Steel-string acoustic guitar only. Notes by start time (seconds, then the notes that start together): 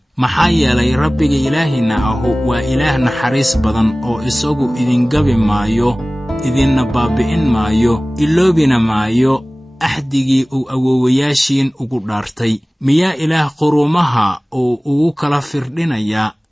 0.40 D2
0.68 C4
1.18 D3
1.45 E4
1.72 C4
1.96 C3
2.24 C4
2.75 E3
3.02 E4
3.28 C4
3.54 D2
3.81 D4
4.32 D3
4.59 E2
4.86 F2
5.13 G2
5.42 D4
5.99 D3
6.29 E4
6.59 D4
6.89 D2
6.94 D3
6.99 A3
7.04 D4
7.09 F4